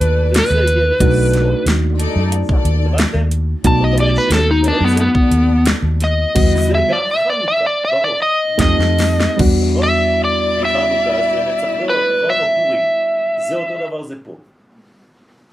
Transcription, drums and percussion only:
0.01 closed hi-hat
0.34 snare, closed hi-hat
0.67 closed hi-hat
1.00 kick, closed hi-hat
1.33 snare, closed hi-hat
1.67 snare, closed hi-hat
2.00 closed hi-hat
2.32 closed hi-hat
2.49 kick
2.65 closed hi-hat
2.98 snare, closed hi-hat
3.31 closed hi-hat
3.64 kick, closed hi-hat
3.98 closed hi-hat
4.31 snare, closed hi-hat
4.64 closed hi-hat
4.97 closed hi-hat
5.15 kick
5.32 closed hi-hat
5.66 snare, closed hi-hat
6.00 snare, closed hi-hat
6.36 kick, closed hi-hat, crash
6.55 snare
8.59 kick, snare, closed hi-hat
8.80 snare
8.99 snare, open hi-hat
9.20 snare
9.39 kick, crash

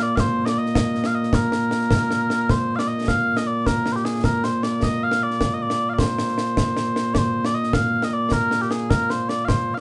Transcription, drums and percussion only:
0.17 concert bass drum, snare
0.46 snare
0.66 snare
0.75 concert bass drum, snare
0.95 snare
1.04 snare
1.23 snare
1.33 concert bass drum, snare
1.52 snare
1.71 snare
1.81 snare
1.91 concert bass drum, snare
2.11 snare
2.30 snare
2.49 concert bass drum, snare
2.79 snare
2.98 snare
3.08 concert bass drum, snare
3.37 snare
3.67 concert bass drum, snare
3.86 snare
3.96 snare
4.05 snare
4.24 concert bass drum, snare
4.44 snare
4.63 snare
4.83 concert bass drum, snare
5.11 snare
5.31 snare
5.41 concert bass drum, snare
5.70 snare
5.98 concert bass drum, snare
6.18 snare
6.28 snare
6.38 snare
6.57 concert bass drum, snare
6.77 snare
6.96 snare
7.15 concert bass drum, snare
7.45 snare
7.63 snare
7.73 concert bass drum, snare
8.02 snare
8.31 concert bass drum, snare
8.51 snare
8.62 snare
8.71 snare
8.91 concert bass drum, snare
9.10 snare
9.29 snare
9.48 concert bass drum, snare

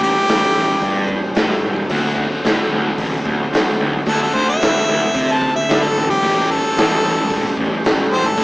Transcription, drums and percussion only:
0.01 kick
0.28 snare, open hi-hat
0.82 kick, open hi-hat
1.09 kick
1.35 snare, open hi-hat
1.76 kick
1.89 kick, open hi-hat
2.17 kick
2.45 snare, open hi-hat
2.98 kick, open hi-hat
3.26 kick
3.53 snare, open hi-hat
3.93 kick
4.07 kick, open hi-hat
4.34 kick
4.61 snare, open hi-hat
5.15 kick, open hi-hat
5.42 kick
5.69 snare, open hi-hat
6.09 kick
6.23 kick, open hi-hat
6.50 kick
6.77 snare, open hi-hat
7.30 kick, open hi-hat
7.57 kick
7.84 snare, open hi-hat
8.24 kick
8.38 kick, open hi-hat

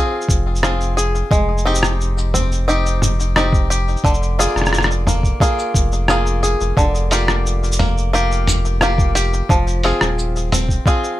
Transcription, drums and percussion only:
0.21 cabasa
0.29 kick, cabasa
0.56 cabasa
0.63 cross-stick, cabasa
0.81 cabasa
0.98 cabasa
1.15 cabasa
1.31 kick, cabasa
1.58 cabasa
1.75 cabasa
1.83 cross-stick, cabasa
2.01 cabasa
2.18 cabasa
2.34 mid tom, cabasa
2.52 cabasa
2.69 cabasa
2.86 cabasa
3.02 mid tom, cabasa
3.20 cabasa
3.36 cross-stick, cabasa
3.53 kick, cabasa
3.71 cabasa
3.88 cabasa
3.97 cabasa
4.04 kick, cabasa
4.14 cabasa
4.23 cabasa
4.40 cabasa
4.56 cross-stick, cabasa
4.62 cross-stick, cabasa
4.67 cross-stick
4.73 cross-stick, cabasa
4.79 cross-stick, cabasa
4.84 cross-stick
4.91 cabasa
5.07 mid tom, cabasa
5.23 kick, cabasa
5.40 kick, cabasa
5.59 cabasa
5.74 kick, cabasa
5.92 cabasa
6.08 cross-stick, cabasa
6.26 cabasa
6.44 cabasa
6.61 cabasa
6.77 kick, cabasa
6.95 cabasa
7.11 open hi-hat, cabasa
7.28 cross-stick, cabasa
7.46 cabasa
7.63 cabasa
7.72 cabasa
7.80 mid tom, open hi-hat
7.98 cabasa
8.15 cabasa
8.32 cabasa
8.47 mid tom, open hi-hat, cabasa
8.65 cabasa
8.81 cross-stick, cabasa
8.98 kick, cabasa
9.15 open hi-hat, cabasa
9.33 cabasa
9.49 kick, cabasa
9.67 cabasa
9.83 open hi-hat
10.01 cross-stick, cabasa
10.19 cabasa
10.36 cabasa
10.52 mid tom, open hi-hat, cabasa
10.69 kick, cabasa
10.86 kick, cabasa
11.04 cabasa

